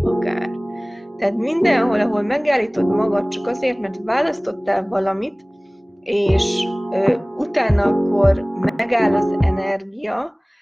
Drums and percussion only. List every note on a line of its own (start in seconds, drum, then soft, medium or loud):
6.29 kick loud
6.29 closed hi-hat medium
6.66 closed hi-hat medium
7.07 snare loud
7.07 clap medium
7.07 closed hi-hat medium
7.45 closed hi-hat medium
7.69 kick medium
7.84 closed hi-hat medium
8.24 kick medium
8.24 closed hi-hat medium
8.63 snare medium
8.63 clap medium
8.63 closed hi-hat medium
9.01 closed hi-hat medium
9.40 kick loud
9.40 closed hi-hat medium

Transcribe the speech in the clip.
akár. Tehát mindenhol, ahol megállítod magad csak azért, mert választottál valamit, és ö, utána akkor megáll az energia,